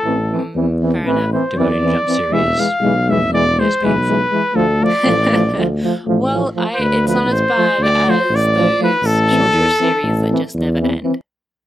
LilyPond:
<<
  \new Staff \with { instrumentName = "Trumpet" } { \time 9/8 \tempo 4. = 80 a'4 r4 b'8 c''8 d''4. | e''8 f''4 e''8 d''8 c''8 b'4. | a'8 d''4. r2 r16. c''32 | b'8 b'8 c''4 d''8 c''8 d''4 b'8 |
a'2. r4. | }
  \new Staff \with { instrumentName = "Euphonium" } { \time 9/8 c'8 c'8 c'8 c'8 c'8 c'8 c'8 c'8 c'8 | gis8 gis8 gis8 gis8 gis8 gis8 gis8 gis8 gis8 | a8 a8 a8 a8 a8 a8 a8 a8 a8 | r8 a8 r8 a8 r8 a8 r8 a8 a8 |
r8 c'8 r8 c'8 r8 c'8 r8 c'8 c'8 | }
  \new Staff \with { instrumentName = "Trombone" } { \clef bass \time 9/8 e8 e8 e8 e8 e8 e8 e8 e8 e8 | e8 e8 e8 e8 e8 e8 e8 e8 e8 | f8 f8 f8 f8 f8 f8 f8 f8 f8 | r8 f8 r8 f8 r8 f8 r8 f8 f8 |
r8 e8 r8 e8 r8 e8 r8 e8 e8 | }
  \new Staff \with { instrumentName = "Tuba" } { \clef bass \time 9/8 a,,4 e,4 a,,4 e,4. | e,,4 b,,4 e,,4 b,,4. | d,4 a,,4 d,4 a,,4. | d,4 a,,8 r8 d,4 a,,4. |
a,,4 e,8 r8 a,,4 e,4. | }
>>